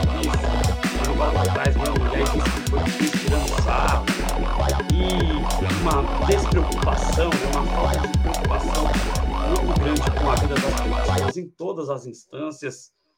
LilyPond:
<<
  \new Staff \with { instrumentName = "String section" } { \time 4/4 \key fis \minor \tempo 4 = 148 << { fis''1~ | fis''1 | fis''1~ | fis''1~ |
fis''1~ | fis''1~ | fis''1 | } \\ { <b b' e''>1~ | <b b' e''>1 | <fis cis' a'>1~ | <fis cis' a'>1~ |
<fis cis' a'>1~ | <fis cis' a'>1 | <b b' e''>1 | } >> }
  \new Staff \with { instrumentName = "Wobble bass" } { \clef bass \time 4/4 \key fis \minor r4 a,,8 fis,16 r4. fis,8 r16 | r2 r8. e,16 r4 | r4 e,,8 cis,16 r4. cis,8 r16 | r2. r16 cis,8 r16 |
r4 e,,8 cis,16 r4. cis,8 r16 | r4. r16 g,,8 r4. r16 | r4 a,,8 fis,16 r4. fis,8 r16 | }
  \new Staff \with { instrumentName = "Wobble bass" } { \clef bass \time 4/4 \key fis \minor b,,4 r4 r16 a,,4 r8. | r16 a,,4. b,,8 r4. r16 | fis,,4 r4 r16 e,,4 r8. | r16 e,,4. fis,8 e,,4 r8 a,,16 |
fis,,4 r4 r16 e,,4 r8. | r16 e,,4. r8 e,,8 g,,4 fis,,16 | b,,4 r4 r16 a,,4 r8. | }
  \new DrumStaff \with { instrumentName = "Drums" } \drummode { \time 4/4 bd8 hh16 <bd ss>16 ss8 <hho bd>8 <hc sn>8 hh8 r8 hh16 ss16 | bd8 hh16 <bd ss>16 ss8 hho8 <hc sn>16 <hh ss>16 <hh bd>8 \tuplet 3/2 { sn16 r16 sn16 hh16 sn16 r16 } | <cymc bd>8 hh16 <bd ss>16 ss8 <hho bd>8 <hc sn>8 hh8 r8 hh16 ss16 | bd8 hh16 <bd ss>16 ss8 hho8 <hc sn>8 <hh bd>8 r8 hh8 |
bd8 hh16 <bd ss>16 ss8 <hho bd>8 <hc sn>8 hh8 r8 hh16 ss16 | bd8 hh16 <bd ss>16 ss8 hho8 <hc sn>8 <hh bd>8 r8 hh8 | bd8 hh16 <bd ss>16 ss8 <hho bd>8 <hc sn>8 hh8 r8 hh8 | }
>>